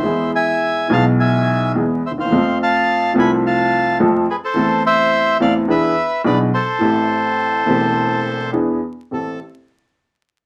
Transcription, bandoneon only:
0.00 0.31 C5 medium
0.00 0.31 E5 medium
0.35 0.88 E5 medium
0.35 0.93 G#5 medium
0.92 1.05 F5 medium
0.92 1.05 A5 medium
1.20 1.72 E5 medium
1.20 1.72 G#5 medium
2.06 2.12 C5 soft
2.06 2.12 E5 medium
2.20 2.58 C5 medium
2.20 2.58 F5 medium
2.62 3.13 F5 medium
2.62 3.14 A5 medium
3.19 3.31 G#5 medium
3.19 3.31 B5 medium
3.46 3.97 F5 medium
3.46 3.98 A5 medium
4.30 4.36 G#4 medium
4.30 4.36 B4 medium
4.44 4.82 A4 medium
4.44 4.83 C5 medium
4.86 5.37 C5 medium
4.86 5.37 E5 loud
5.42 5.54 D5 medium
5.42 5.54 F5 medium
5.70 6.22 B4 medium
5.70 6.22 E5 medium
6.26 6.39 B4 medium
6.26 6.38 D5 medium
6.54 8.51 A4 medium
6.54 8.50 C5 medium
9.13 9.39 A4 medium

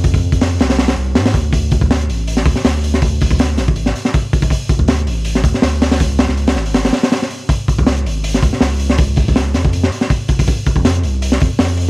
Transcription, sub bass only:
0.00 0.31 F2 medium
0.32 0.61 F2 loud
0.60 0.96 C2 medium
0.97 1.17 C2 medium
1.16 1.36 G#2 medium
1.34 1.80 D2 loud
1.81 2.10 D2 loud
2.09 2.45 A1 medium
2.46 2.55 D2 medium
2.65 3.29 D2 loud
3.31 3.59 D2 loud
3.58 3.94 A1 medium
4.79 5.09 D2 loud
5.07 5.43 A1 medium
5.44 5.53 D2 medium
5.63 6.02 D2 loud
6.00 6.27 C#2 medium
6.29 6.58 C#2 loud
6.56 6.92 G#1 medium
7.78 8.06 C#2 loud
8.05 8.41 G#1 medium
8.43 8.51 C#2 medium
8.61 9.25 C#2 medium
9.28 9.56 C#2 loud
9.54 9.90 F2 medium
10.76 11.05 F2 loud
11.03 11.39 C2 medium
11.42 11.50 F2 medium
11.59 11.90 F2 loud

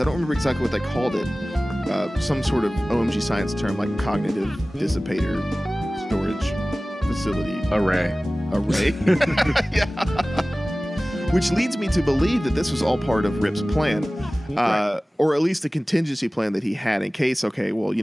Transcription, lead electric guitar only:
0.36 0.51 A4 medium
0.51 0.82 C5 medium
0.80 1.26 D5 medium
1.22 1.55 C5 medium
1.55 1.83 F5 medium
1.84 2.16 E5 medium
2.15 2.44 D5 medium
2.45 4.54 G#4 medium
5.19 5.34 C#5 medium
5.34 5.66 D5 medium
5.66 6.11 G5 loud
6.11 6.39 E5 medium
6.42 6.98 D5 medium
7.02 7.33 C#5 medium
7.33 8.20 D#5 medium
10.08 10.13 A4 medium
10.24 10.53 C5 medium
10.54 10.99 D5 medium
10.99 11.30 C5 medium
11.30 11.58 F5 medium
11.59 11.90 E5 medium
11.88 12.20 D5 medium
12.19 14.28 G#4 medium

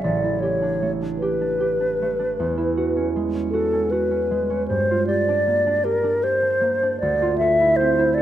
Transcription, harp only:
0.00 0.81 A3 soft
0.00 0.23 E4 soft
0.04 2.41 A1 soft
0.24 2.57 E4 soft
0.43 1.21 G4 soft
0.62 1.01 D4 soft
0.82 2.01 A3 soft
1.02 1.40 D4 soft
1.22 1.59 G4 soft
1.41 1.79 D4 soft
1.60 2.42 G4 soft
1.80 2.18 D4 soft
2.02 2.43 A3 soft
2.19 2.42 D4 soft
2.40 4.74 E2 soft
2.58 4.73 E4 soft
2.77 3.52 F#4 soft
2.96 3.34 C#4 soft
3.16 4.30 G#3 soft
3.35 3.71 C#4 soft
3.53 3.91 F#4 soft
3.73 4.09 C#4 soft
3.92 4.73 F#4 soft
4.11 4.49 C#4 soft
4.31 4.73 G#3 soft
4.50 4.73 C#4 soft
4.70 7.04 G2 soft
4.91 7.21 F4 soft
5.08 5.83 G4 soft
5.28 5.65 D4 soft
5.47 6.60 A#3 soft
5.67 6.02 D4 soft
5.85 6.22 G4 soft
6.04 6.41 D4 soft
6.24 7.04 G4 soft
6.42 6.81 D4 soft
6.61 7.03 A#3 soft
6.83 8.21 D4 soft
7.02 8.21 D2 soft
7.22 8.21 F4 soft
7.41 8.16 A4 soft
7.60 7.98 E4 soft
7.80 8.21 C4 soft
7.99 8.21 E4 soft
8.18 8.21 A4 soft

